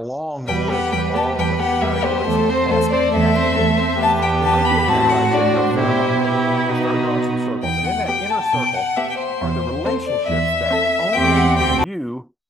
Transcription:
0.47 E2 G3 B4 G5
0.69 B3 G4 F#5
0.92 E2 G3 B4 G5
1.14 B3 G4 A5
1.37 E2 G3 B4 G5
1.59 B3 G4 F#5
1.82 E2 G3 B4 E5
1.94 G5
2.03 B3 G4 C5
2.26 E2 A3 A4
2.49 C4 C5
2.70 E2 A3 A4 C5
2.91 C4 C5 D5
3.12 E2 A3 A4 E5
3.34 C4 C5
3.55 E2 A3 A4
3.77 C4 C5
4.00 E2 B3 G4 A5
4.22 G5
4.43 A5
4.65 B5
4.87 A2 C4 F#4 A5
5.09 F#5
5.32 D4 D5
5.56 C5
5.77 B2 E4 G4 C5
6.23 E4 G4 B4
6.69 D#4 F#4
7.63 E2 G5
7.84 F#5
8.06 B3 G4 G5
8.30 A5
8.53 B2 G5
8.74 F#5
8.96 B3 G4 E5
9.10 G5
9.19 C5
9.41 E2
9.85 C4 A4 C5
10.07 D5
10.27 E2 E5
10.71 C4 A4
11.13 E2 C4 G4 G5
11.36 F#5
11.57 D2 C4 G4 G5
11.78 F#4 A5

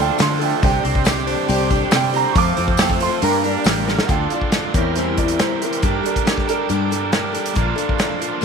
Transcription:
Already playing: F3 A3 D4 F4 A4 D5 G5
0.00 D4 F4 G5
0.18 D3 A3 D4 F4 A4, snare, open hi-hat, tambourine
0.22 C6
0.39 A3 D4 F4 A4, open hi-hat
0.44 G5
0.62 C2 C3 D3 G3 C4 D4 G4 C5 D5 G5, kick, open hi-hat
0.83 C2 C4 D4 G4 C5, open hi-hat
0.95 kick
1.04 C4 D4 G4 C5, snare, open hi-hat, tambourine
1.18 snare
1.27 D4 G4 C5, open hi-hat
1.49 C2 C4 D4 G4 C5 D5 G5, open hi-hat
1.70 D4 G4 C5, kick, open hi-hat
1.91 C3 G3 C4 D4 G4 C5, snare, open hi-hat, tambourine
1.95 G5
2.12 C4 D4 G4 C5, open hi-hat
2.16 A#5
2.33 F2 F3 A3 C4 F4 A4 C5 F5 A5 C#6, kick, open hi-hat
2.37 F3 A3 D6
2.57 F2 C4 F4 C5, open hi-hat
2.68 kick
2.77 A3 C4 F4 A4 C5 G5, snare, open hi-hat, tambourine
2.90 kick
3.00 C4 F4 C5 C6, open hi-hat
3.22 G2 G3 A#3 D4 G4 A#4 D5 G5 A#5, open hi-hat
3.44 D4 G4 A#4, open hi-hat
3.64 A1 G3 D4 G4, snare, open hi-hat, tambourine
3.69 A#4
3.87 A#3 D4 G4 A#4, snare
3.99 snare
4.05 D2 D3 D4 A4 F#5, kick, closed hi-hat
4.10 A3 F4 A4 D5 F5 G5 D6
4.30 D4 F4 A4 F5, closed hi-hat
4.41 kick
4.52 A3 D4 F4 A4 D5, snare, closed hi-hat
4.73 E2 E3 G3 E4 G4 A#4 C#5 E5 G5 C6, kick, closed hi-hat
4.77 C4
4.95 E3 G3 C4 E4 A#4 C5, closed hi-hat
5.17 C4 E4 A#4 D5, kick, closed hi-hat
5.28 closed hi-hat
5.39 E2 E3 G3 C4 E4 G4 A#4 C5, snare, closed hi-hat
5.62 C4 E4 A#4, closed hi-hat
5.73 closed hi-hat
5.82 G2 G3 A#3 D4 G4 A4 A#4 A5 D6, kick, closed hi-hat
6.03 D4 G4 A4 A#4, closed hi-hat
6.16 kick, closed hi-hat
6.25 A#3 D4 G4 A4, snare, closed hi-hat
6.38 kick, snare
6.47 G3 D4 G4 A4 A#4, closed hi-hat
6.69 G2 G3 A#3 D4 G4 A4, closed hi-hat
6.91 D4 G4 A4, closed hi-hat
7.12 G3 A#3 D4 G4 A4 A#4, snare, closed hi-hat
7.33 D4 G4 A4, closed hi-hat
7.46 closed hi-hat
7.53 A#1 A#2 F3 A#3 D4 F4 A4 F5, kick, closed hi-hat
7.58 A#4
7.76 D4 F4 A4, closed hi-hat
7.89 kick
7.98 A#3 D4 F4 A4, snare, closed hi-hat
8.20 A#2 F3 A#3 D4 F4 A4 A#4, closed hi-hat
8.41 A#3

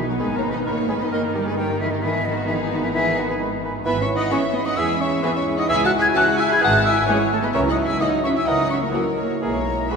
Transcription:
Already playing: B1 F#3 B3 D#4 E4
0.09 F#3 F#4 A#4 F#5
0.19 G#1 D#3 G#3 B3 G#4 B4 G#5
0.35 A#3 A#4 C#5 A#5
0.42 D#3 B4
0.50 B3 B4 D#5 B5
0.65 D#3 A#3 A#4 B4 C#5 A#5
0.88 D#3 G#3 G#4 B4 G#5
1.00 B3 B4 D#5 B5
1.11 G1 D#3 A#3 A#4 D#5 A#5
1.34 D#3 G3 G4 A#4 G5
1.46 G#3 G#4 B4 G#5
1.56 D#3 G3 G4 A#4 G5
1.80 D#3 E3 E4 G#4 A#4 E5
1.91 D#3 D#4 G4 D#5
2.02 G#1 D#3 E3 B3 D#4 E4 G#4 B4 E5
2.26 D#3 D#4 F#4 B4 D#5
2.48 D#3 E3 E4 G#4 B4 E5
2.70 D#3 D#4 F#4 B4 D#5
2.83 E3 E4 G#4 E5
2.94 D#3 E3 E4 G#4 B4 E5
3.15 D#3 D#4 F#4 D#5
3.20 B4
3.28 G#3 G#4 B4 G#5
3.40 D#3 B4
3.63 D#3 B4
3.85 G#1 E3 B3 E4 B4 E5 B5
4.00 C#4 C#5 E5 C#6
4.15 D#4 D#5 F#5 D#6
4.31 E3 B3 C#4 G#4 C#5 E5 C#6
4.53 B3 B4 D#5 B5
4.65 D#4 D#5 F#5 D#6
4.76 E2 E3 G#3 E4 G#4 E5 G#5 E6
4.99 C#4 C#5 E5 C#6
5.22 E3 G#3 B3 E4 G#4 B4 E5 B5
5.34 C#4 C#5 E5 C#6
5.57 D#4 D#5 F#5 D#6
5.68 C#2 E3 G#3 E4 G#4 E5 G#5 E6
5.84 F#4 F#5 A5 F#6
5.99 G#4 G#5 B5 G#6
6.14 E3 C#4 F#4 G#4 F#5 A5 F#6
6.37 E4 E5 G#5 E6
6.49 G#4 G#5 B5 G#6
6.61 G#1 E3 F#4 G#4 F#5 A5 F#6
6.84 E4 E5 G#5 E6
7.07 E3 G#3 C#4 E4 G#4 C#5 G#5
7.31 A3 A4 C#5 A5
7.42 B3 B4 D#5 B5
7.53 C#2 E3 F#3 C#4 E4 A#4 C#5 E5 C#6
7.69 D#4 D#5 F#5 D#6
7.85 E4 E5 G#5 E6
8.00 E3 A#3 D#4 F#4 D#5 F#5 D#6
8.23 C#4 C#5 E5 C#6
8.35 E4 E5 G#5 E6
8.46 C#2 E3 D#4 A#4 D#5 F#5 D#6
8.69 C#4 C#5 E5 C#6
8.82 A#3 A#4 C#5 A#5
8.92 E3 F#3 A#3 E4 F#4 A#4 F#5
9.17 A#3 A#4 C#5 A#5
9.41 B1 E3 G#3 A#3 E4 G#4 A#4 C#5 A#5
9.90 E3 G#3 B3 E4 F#4 G#4 B4 E5 B5

